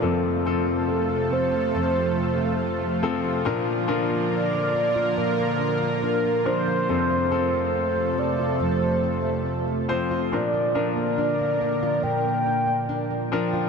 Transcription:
<<
  \new Staff \with { instrumentName = "Soft synth lead" } { \time 4/4 \key bes \major \tempo 4 = 70 a'4. c''8 c''4. r8 | r4 d''4 bes'4 bes'8 c''8~ | c''4. d''8 c''4. r8 | d''4 d''4 g''4. r8 | }
  \new Staff \with { instrumentName = "Grand piano" } { \time 4/4 \key bes \major <f c' a'>8 <f c' a'>2 r4 <f c' a'>8 | <f d' bes'>8 <f d' bes'>2 r4 <f d' bes'>8 | <f c' a'>8 <f c' a'>2 r4 <f c' c''>8 | <f d' bes'>8 <f d' bes'>2 r4 <f d' bes'>8 | }
  \new Staff \with { instrumentName = "Grand piano" } { \clef bass \time 4/4 \key bes \major <f, c>1 | bes,1 | <f, c>1 | bes,1 | }
  \new Staff \with { instrumentName = "Nylon-string guitar" } { \time 4/4 \key bes \major f,16 a16 c'16 a16 c'16 a16 c'16 f'16 f,16 a16 c'16 a16 c'16 a16 c'16 f'16 | bes,16 bes16 d'16 bes16 d'16 bes16 d'16 f'16 bes,16 bes16 d'16 bes16 d'16 bes16 d'16 f'16 | f,16 a16 c'16 a16 c'16 a16 c'16 f'16 f,16 a16 c'16 a16 c'16 a16 c'16 f'16 | bes,16 bes16 d'16 bes16 d'16 bes16 d'16 f'16 bes,16 bes16 d'16 bes16 d'16 bes16 d'16 f'16 | }
  \new Staff \with { instrumentName = "Analog synth pad" } { \time 4/4 \key bes \major << { <c a a'>1 | <d bes bes'>1 | <c a a'>1 | <d bes bes'>1 | } \\ { <f f'>1~ | <f f'>1~ | <f f'>1~ | <f f'>1 | } >> }
>>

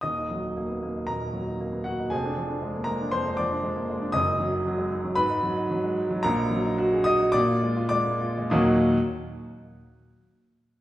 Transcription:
<<
  \new Staff \with { instrumentName = "Grand piano" } { \time 4/4 \key ees \minor \tempo 4 = 113 <ees'' ees'''>2 <bes' bes''>4. <ges' ges''>8 | <aes' aes''>4. <bes' bes''>8 <c'' c'''>8 <d'' d'''>4. | <ees'' ees'''>2 <ces'' ces'''>2 | <bes' bes''>4. <ees'' ees'''>8 <d'' d'''>4 <d'' d'''>4 |
<ees, bes, ges bes ees' ges' ees'''>8 r2. r8 | }
  \new Staff \with { instrumentName = "Grand piano" } { \time 4/4 \key ees \minor <ees,, ees,>16 ees'16 ges16 ees'16 bes16 ces'16 bes16 ees'16 bes,16 ees'16 ges16 ees'16 bes16 ces'16 bes16 ees'16 | <f,, f,>16 d'16 f16 d'16 aes16 bes16 aes16 d'16 f,16 aes16 f16 d'16 aes16 bes16 aes16 d'16 | <ges,, ges,>16 ees'16 ges16 ees'16 ges16 aes16 ees'16 ges16 aes,16 ees'16 ges16 ees'16 ges16 aes16 ees'16 ges16 | <bes,, bes,>16 ees'16 ges16 ees'16 ges'16 aes'16 ges'16 ees'16 bes,16 f'16 aes16 f'16 aes16 bes16 f'16 aes16 |
r1 | }
>>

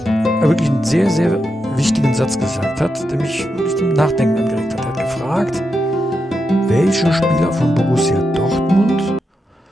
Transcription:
\new Staff \with { instrumentName = "Nylon-string guitar" } { \time 3/4 \key a \minor \tempo 4 = 78 << { r16 c''8 r2 r16 | r16 e''8 r2 r16 | r16 e''8 r2 r16 | r16 c''8 r2 r16 | } \\ { a,8 c'16 d'16 c'16 a'16 g'16 a'16 c'16 a16 a'16 c'16 | c8 e'16 f'16 e'16 a'16 g'16 a'16 e'16 a16 a'16 e'16 | c8 e'16 f'16 e'16 g'16 f'16 g'16 e'16 g16 g'16 e'16 | e8 c'16 d'16 c'16 g'16 f'16 g'16 c'16 g16 g'16 c'16 | } >> }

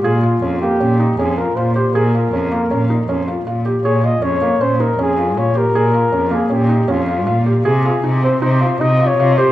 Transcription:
<<
  \new Staff \with { instrumentName = "Flugelhorn" } { \time 5/4 \key bes \dorian \tempo 4 = 158 f'4. g'4. aes'8 bes'8 c''8 c''8 | bes'1 r4 | des''8 ees''8 des''4 c''8 bes'8 aes'4 des''8 bes'8~ | bes'4. aes'8 g'4 f'4. r8 |
r8 aes'4 c''8 c''4 ees''8. des''8. c''8 | }
  \new Staff \with { instrumentName = "Felt piano" } { \time 5/4 \key bes \dorian aes'8 f'8 des'8 bes8 des'8 ees'8 des'8 f'8 f'8 g'8 | aes'8 f'8 des'8 bes8 des'8 ees'8 des'8 f'8 f'8 g'8 | aes'8 f'8 des'8 bes8 des'8 ees'8 des'8 f'8 f'8 g'8 | aes'8 f'8 des'8 bes8 des'8 ees'8 des'8 f'8 f'8 g'8 |
aes'8 f'8 ees'8 c'8 ees'8 f'8 ees'8 f'8 f'8 g'8 | }
  \new Staff \with { instrumentName = "Cello" } { \clef bass \time 5/4 \key bes \dorian bes,4 f,8 r8 bes,4 f,4 bes,4 | bes,4 f,8 r8 bes,4 f,4 bes,4 | bes,4 f,4 bes,4 f,4 bes,4 | bes,4 f,4 bes,4 f,4 bes,4 |
c4 c4 c4 c4 c4 | }
>>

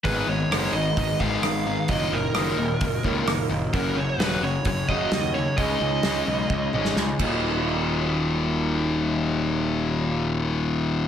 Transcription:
<<
  \new Staff \with { instrumentName = "Lead electric guitar" } { \time 4/4 \key ees \minor \tempo 4 = 130 ces''8 des''4 ees''4 f''4. | ees''8 bes'2. r8 | bes'8 des''16 ces''8. des''8 des''8 ees''4 des''8 | ees''2. r4 |
r1 | r1 | }
  \new Staff \with { instrumentName = "Clean electric guitar" } { \time 4/4 \key ees \minor <aes, ees aes ces' ees'>8 <aes ces' ees'>8 <aes, ees aes ces' ees'>8 <aes ces' ees'>4. <ees aes ces' ees'>8 <aes ces' ees'>8 | <ees, bes, ees ges bes ees'>8 <ees ges bes ees'>8 <ees, bes, ees ges bes ees'>8 <ees ges bes ees'>4. <ees ges bes ees'>8 <ees ges bes ees'>8 | <ges, des ges bes des' ges'>8 <ges des' ges'>8 <ges, des ges bes des' ges'>8 <ges bes des' ges'>4. <ges bes des' ges'>8 <ges bes des' ges'>8 | <des aes des' ees' aes'>8 <des' ees' aes'>8 <des aes des' ees' aes'>8 <des' ees' aes'>4. <aes des' ees' aes'>8 <ees, bes, ees ges bes ees'>8~ |
<ees, bes, ees ges bes ees'>1~ | <ees, bes, ees ges bes ees'>1 | }
  \new Staff \with { instrumentName = "Distorted electric guitar" } { \clef bass \time 4/4 \key ees \minor <aes, ees aes>8 <aes, ees>8 <aes, ees aes>8 <aes, ees>8 <aes, ees>8 <aes, ees aes>8 <aes, ees>8 <aes, ees>8 | <ees, bes, ees>8 <ees, bes,>8 <ees, bes, ees>8 <ees, bes,>8 <ees, bes,>8 <ees, bes, ees>8 <ees, bes,>8 <ees, bes,>8 | <ges, des ges>8 <ges, des>8 <ges, des ges>8 <ges, des>8 <ges, des>8 <ges, des ges>8 <ges, des>8 <ges, des>8 | <des aes des'>8 <des aes>8 <des aes des'>8 <des aes>8 <des aes>8 <des aes des'>8 <des aes>8 <ees, bes, ees>8~ |
<ees, bes, ees>1~ | <ees, bes, ees>1 | }
  \new Staff \with { instrumentName = "Picked electric bass" } { \clef bass \time 4/4 \key ees \minor aes,,8 aes,,8 ges,,8 aes,,8 aes,,8 aes,,8 aes,,4 | ges,,8 ges,,8 ges,,8 ees,,8 ges,,8 des,8 ges,,8 ges,,8 | ges,,8 ges,,8 ees,,8 ges,,8 ges,,8 ges,,8 ees,4 | des,8 des,8 des,8 ces,8 des,8 aes,,8 des,8 ees,,8~ |
ees,,1~ | ees,,1 | }
  \new DrumStaff \with { instrumentName = "Drums" } \drummode { \time 4/4 <hho bd>4 <hho ss>4 <hho bd>8 bd8 <hho ss>4 | <hho bd>4 <hho ss>4 <hho bd>8 bd8 <hho ss>4 | <hho bd>4 <hho sn>4 <hho bd>8 bd8 <hho sn>4 | <hho bd>4 <hho sn>4 bd8 toml16 sn16 sn8 <cymc bd>8 |
r4 r4 r4 r4 | r4 r4 r4 r4 | }
>>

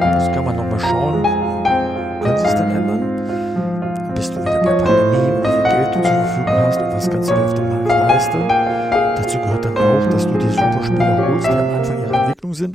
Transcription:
\new Staff \with { instrumentName = "Grand piano" } { \time 3/4 \key f \minor \tempo 4 = 74 << { f''4 bes''8 aes''8 g''8. ees''16 | f''2~ f''8 ees''16 des''16 | c''8. ees''16 ges''8 f''8 ees''4 | des''8. f''16 aes''8 g''8 f''4 |
c''4 g''8 f''16 des''16 e''8. g''16 | } \\ { \tuplet 3/2 { f,8 f'8 c'8 f'8 aes8 f'8 c'8 f'8 aes8 } | \tuplet 3/2 { aes,8 f'8 c'8 f'8 f8 f'8 c'8 f'8 f8 } | \tuplet 3/2 { a,8 f'8 c'8 f'8 f8 f'8 c'8 f'8 f8 } | \tuplet 3/2 { bes,8 f'8 aes'8 f'8 bes8 f'8 aes'8 f'8 bes8 } |
\tuplet 3/2 { aes,8 f8 <c' aes'>8 bes,8 f8 <des' g'>8 c8 bes8 <c' g'>8 } | } >> }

